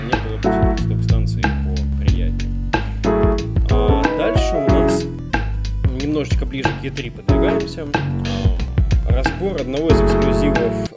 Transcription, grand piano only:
0.44 F#3 A3 E4 F#4
3.04 F#3 A3 E4 G#4
3.70 B3 G#4
3.89 C#4 A4
4.03 D#4 B4
4.21 E4 C#5
4.35 F#4 D#5
4.54 G#4 E5
4.67 F#3 C#4 E4 G#4
7.28 F#3 C#4 E4 G#4
9.89 F#3 A3 E4 G#4

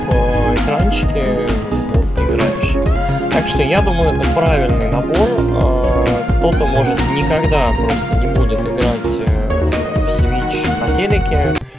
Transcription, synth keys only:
0.34 D#4 G#4
0.45 B3 D#4 G#4
0.80 D#4 G#4
0.91 B3 D#4 G#4
1.26 D#4 G#4
1.37 B3 D#4 G#4
1.71 B3 D#4 G#4
2.17 F4 G#4
2.29 C#4 F4 G#4
2.63 F4 G#4
2.75 C#4 F4 G#4
3.09 F4 G#4
3.20 C#4 F4 G#4
3.55 C#4 F4 G#4
4.00 F4 G#4
4.12 C#4 F4 G#4
4.46 F4 A#4
4.58 C#4 F4 G#4
4.92 F4 G#4
5.03 C#4 F4 G#4
5.38 C#4 F4 A#4
5.84 F4 A#4
5.95 C#4 F4 A#4
6.29 F4 A#4
6.41 C#4 F4 A#4
6.75 F4 A#4
6.87 C#4 F4 A#4
7.21 C#4 F4 A#4
7.67 F4 A#4
7.78 C#4 F4 A#4
8.13 F4 A#4
8.24 C#4 F4 A#4
8.59 F4 A#4
8.70 C#4 F4 A#4
9.04 C#4 F4 A#4
9.50 F#4 A#4
9.62 D#4 F#4 A#4
9.96 F#4 A#4
10.07 D#4 F#4 A#4
10.42 F#4 A#4
10.53 D#4 F#4 A#4
10.88 D#4 F#4 A#4
11.33 F#4 A#4
11.45 D#4 F#4 A#4

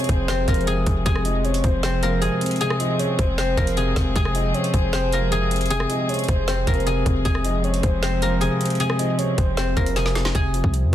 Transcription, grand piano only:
Already playing: C3 F3 C4 C5
0.10 C5
0.29 C3
0.48 F3
0.67 C3
0.87 C4
1.06 C3
1.25 F3
1.45 C4
1.64 C5
1.83 C3
2.03 F3
2.22 C3
2.42 C4
2.61 C3
2.81 F3
3.00 C4
3.19 C5
3.38 C3
3.58 F3
3.77 C3
3.97 C4
4.16 C3
4.35 F3
4.54 C4
4.74 C5
4.93 C3
5.13 F3
5.32 C3
5.51 C4
5.70 C3
5.90 F3
6.09 C4
6.29 C5
6.48 C3
6.67 F3
6.86 C3
7.06 C4
7.25 C3
7.44 F3
7.64 C4
7.84 C5
8.03 C3
8.23 F3
8.42 C3
8.61 C4
8.80 C3
9.00 F3
9.19 C4
9.38 C5
9.57 C3
9.77 F3
9.97 C3
10.16 C4
10.35 C3
10.54 F3
10.73 C4

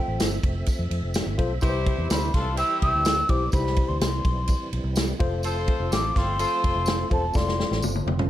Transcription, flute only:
Already playing: G5
2.11 B5
2.34 C6
2.58 E6
2.82 E6
3.30 D6
3.53 B5
3.88 C6
4.01 C6
5.93 D6
6.18 C6
7.12 A5
7.37 C6

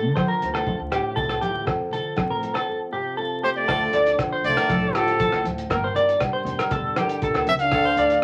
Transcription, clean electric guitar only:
Already playing: A4
0.16 C5
0.28 A#4
0.54 A4
0.92 G4
1.16 A4
1.41 G4
1.67 muted clean electric guitar stroke
1.93 A4
2.31 A#4
2.54 A4
2.93 G4
3.17 A4
3.43 G4
3.68 A4
3.94 D5
4.33 C5
4.57 A#4
4.70 A4
4.95 G4
5.20 A4
5.71 A#4
5.84 C5
5.96 D5
6.33 C5
6.59 A#4
6.72 A4
6.98 G4
7.24 A4
7.74 A4
7.85 C5
7.98 D5

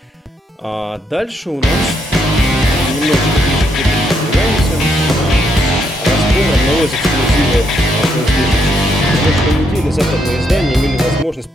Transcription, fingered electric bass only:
1.63 F1
1.87 muted fingered electric bass stroke
2.12 G#1
2.38 C2
2.63 F1
2.88 muted fingered electric bass stroke
3.13 G#1
3.37 F1
3.61 muted fingered electric bass stroke
3.85 G#1
4.08 muted fingered electric bass stroke
4.34 F1
4.58 F1
4.84 D#2
5.09 F1
5.32 A#1
5.56 F1
5.82 muted fingered electric bass stroke
6.07 G#1
6.30 C2
6.55 F1
6.79 muted fingered electric bass stroke
7.05 G#1
7.29 F1
7.54 muted fingered electric bass stroke
7.78 G#1
8.04 muted fingered electric bass stroke
8.28 F1
8.52 G1
9.03 F1
9.26 G1
9.51 F1
10.01 G#1
10.24 F1
10.50 C#2
10.75 C2

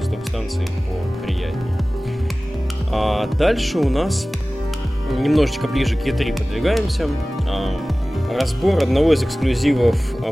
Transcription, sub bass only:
0.01 F2
0.27 F2
0.52 F2
1.28 F2
1.43 F2
1.68 F2
2.19 D#2
2.30 C2
2.56 C2
3.57 G1
4.08 F2
4.34 G1
4.59 G1
5.35 G1
5.50 G1
5.75 G1
6.01 F1
6.11 C2
6.26 D1
6.37 C2
6.62 C2
7.64 G1
8.15 F2
8.40 F2
8.66 F2
9.42 F2
9.57 F2
9.82 F2

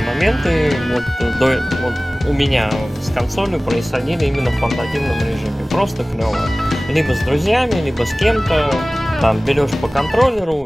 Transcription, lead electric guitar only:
Already playing: F#5 A5
0.20 F#5 A5
0.45 F#5 B5
0.72 F#5 B5
0.98 F#5
4.35 D6
4.46 B5
4.58 D6
4.71 B5
4.95 G#5
6.34 E5
6.47 B5
6.59 E5
6.72 B5
6.97 A5
7.98 B5
8.10 A5
8.23 F#5
8.36 E5
8.48 B4
8.60 A4
8.72 E4
9.99 B5
10.10 A5
10.23 B5

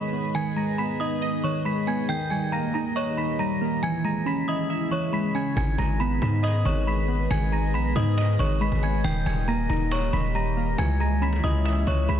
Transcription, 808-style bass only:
5.57 G#1
5.78 G#1
6.22 G#2
6.65 G#1
7.31 G#1
7.74 A#1
7.96 G#2
8.39 G#1
8.72 G#1
9.04 D#1
9.26 D#1
9.70 D#1
10.13 D#1
10.78 C#2
11.44 C#2
11.87 C#2
12.09 C#2

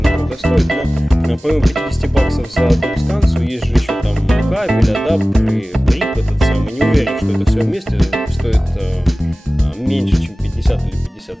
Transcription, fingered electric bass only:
0.05 E1
0.45 E2
0.84 D2
1.11 E2
1.50 G1
1.91 D#1
2.18 E1
2.57 E2
2.96 D2
3.23 E2
3.63 E1
4.03 G#1
4.30 A1
4.69 A2
5.10 G2
5.35 A2
5.75 C2
6.15 G#1
6.42 A1
6.81 A2
7.22 G2
7.47 A2
7.89 B1
8.27 D#1
8.53 E1
8.80 E1
9.20 E2
9.46 D2
9.86 G2
10.12 E2
10.39 G1
10.54 D#1
10.66 E1
10.93 E1

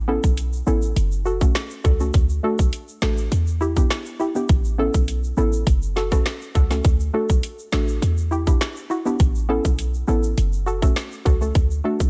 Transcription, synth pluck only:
0.08 B3 C#4 E4 A4
0.67 B3 C#4 E4 A4
1.25 F#4 A4
1.41 A3 C#4 F#4 A4
1.84 F#4 A4
2.00 A3 C#4 F#4 A4
2.43 A3 D4 F#4 A4
3.02 A3 D4 F#4 A4
3.61 E4 G4
3.76 B3 D4 E4 G4
4.20 E4 G4
4.35 B3 D4 E4 G4
4.78 B3 C#4 E4 A4
5.37 B3 C#4 E4 A4
5.96 F#4 A4
6.11 A3 C#4 F#4 A4
6.55 F#4 A4
6.70 A3 C#4 F#4 A4
7.13 A3 D4 F#4 A4
7.72 A3 D4 F#4 A4
8.31 E4 G4
8.47 B3 D4 E4 G4
8.90 E4 F#4
9.05 B3 D4 E4 G4
9.49 B3 C#4 E4 A4
10.07 B3 C#4 E4 A4
10.66 F#4 A4
10.82 A3 C#4 F#4 A4
11.25 F#4 A4
11.41 A3 C#4 F#4 A4
11.84 A3 D4 F#4 A4

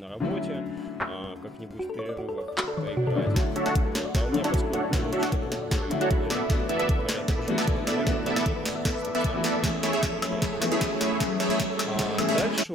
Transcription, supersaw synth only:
3.36 D4 F#4 A4 C#5 F#5
3.56 D4 F#4 A4 C#5 E5
3.66 D4 F#4 A4 C#5 F#5
4.15 D4 F#4 A4 C#5 F#5
4.44 D4 F#4 A4 C#5 F#5
4.54 D4 F#4 A4 C#5 B5
4.73 D4 F#4 A4 C#5 F#5
4.93 D4 F#4 A4 C#5 F#5
5.13 D4 F#4 A4 C#5 E5
5.23 D4 F#4 A4 C#5 F#5
5.71 D4 F#4 A4 C#5 F#5
6.01 D4 F#4 A4 C#5 F#5
6.11 D4 A4 C#5 B5
6.30 B3 E4 A4 D5 E5
6.50 B3 E4 A4 D5 E5
6.69 B3 E4 A4 D5 E5
6.79 B3 E4 A4 D5 E5
7.28 B3 E4 A4 D5 E5
7.58 B3 E4 A4 D5 E5
7.67 B3 E4 A4 D5 G#5
7.87 B3 E4 A4 D5 E5
8.07 B3 E4 A4 D5 E5
8.26 B3 E4 A4 D5 E5
8.36 B3 E4 A4 D5 E5
8.85 B3 E4 A4 D5 E5
9.15 B3 E4 A4 D5 E5
9.24 B3 E4 A4 D5 G#5
9.44 B3 E4 A4 D5 E5
9.64 A3 E4 G#4 C#5 E5
9.83 A3 E4 G#4 C#5 E5
9.93 A3 E4 G#4 C#5 E5
10.42 A3 E4 G#4 C#5 E5
10.72 A3 E4 G#4 C#5 E5
10.81 E4 G#4 C#5
11.01 A3 E4 G#4 C#5 E5
11.20 A3 E4 G#4 C#5 E5
11.40 A3 E4 G#4 C#5 E5
11.50 A3 E4 G#4 C#5 E5
11.99 A3 E4 G#4 C#5 E5
12.29 A3 E4 G#4 C#5 E5
12.38 A3 E4 G#4 C#5 G#5
12.58 A3 E4 G#4 C#5 E5

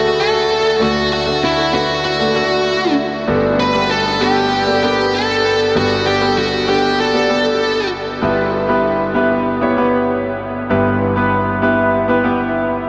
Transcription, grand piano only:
Already playing: D2 D3 A3 D4 F#4 G#4 A4
0.79 D2 D3 A3 D4 F#4 A4
1.26 A3 D4 F#4 A4
1.72 A3 D4 F#4 B4
2.19 A3 D4 F#4 A4
2.35 A3 D4 F#4 A4
3.27 G1 G2 B3 D4 G4 A4
3.74 B3 D4 G4 A4
4.20 B3 D4 G4 A4
4.66 B3 D4 G4 A4
4.82 B3 D4 G4 A#4
4.90 B4
5.75 G1 G2 G3 B3 D4 A4
6.21 B3 D4 G4 A4
6.67 B3 D4 G4 A4
7.13 B3 D4 G4 A4
7.29 B3 D4 G4 A4
8.22 G1 G2 B3 E4 G4 B4
8.68 B3 E4 G4 B4
9.14 B3 E4 G4 B4
9.61 B3 E4 G4 C#5
9.77 B3 E4 G4 B4
10.70 G1 G2 B3 E4 G4 B4
11.16 B3 E4 G4 B4
11.62 B3 E4 G4 B4
12.08 B3 E4 G4 B4
12.24 B3 E4 G4 B4

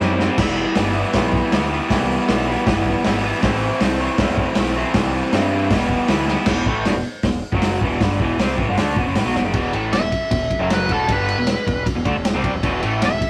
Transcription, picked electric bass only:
0.01 F#2
0.38 E1
0.76 G1
1.14 B1
1.53 D2
1.91 C2
2.29 B1
2.67 G1
3.06 G#1
3.43 A1
3.82 C2
4.18 E2
4.57 B1
4.95 C2
5.33 G2
5.71 E1
6.09 D2
6.47 E1
6.67 A1
6.87 E1
6.96 E1
7.05 muted picked electric bass stroke
7.23 E1
7.53 F#1
7.81 E1
8.01 G1
8.20 E1
8.39 C2
8.58 A1
8.69 G1
8.78 D2
8.97 E1
9.06 F#1
9.16 A1
9.25 B1
9.35 E1
9.44 F#1
9.54 E1
9.73 A1
9.93 E1
10.03 E1
10.12 muted picked electric bass stroke
10.31 E1
10.60 F#1
10.89 E1
11.09 G1
11.38 E1
11.67 E1
11.86 muted picked electric bass stroke
11.96 E1
12.06 D2
12.16 E1
12.35 C2
12.54 E1
12.64 E1
12.84 A1
13.03 E1
13.13 E1
13.21 muted picked electric bass stroke

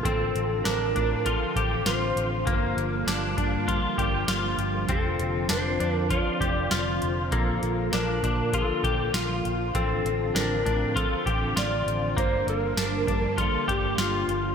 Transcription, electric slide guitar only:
0.03 A4
0.64 A#4
1.25 A4
1.86 C5
4.92 A4
5.51 C5
5.94 A#4
6.12 D5
7.33 A4
7.94 A#4
8.55 A4
9.15 F4
9.76 A4
10.37 A#4
10.97 A4
11.58 D5
12.19 C5
12.49 A#4
13.41 A4
13.71 G4
14.01 F4

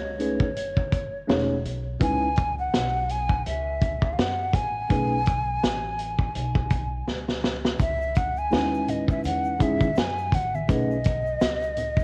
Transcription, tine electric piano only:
0.19 A3 C#4 D#4 G#4 B4
1.27 A3 C#4 D#4 G#4 C#5
2.00 G#3 C#4 D#4 E4 B4
4.89 A3 C#4 D#4 G#4 B4
8.51 G#3 C#4 D#4 E4 B4
9.59 G#3 C#4 D#4 E4 G#4
10.68 A3 C#4 D#4 G#4 B4

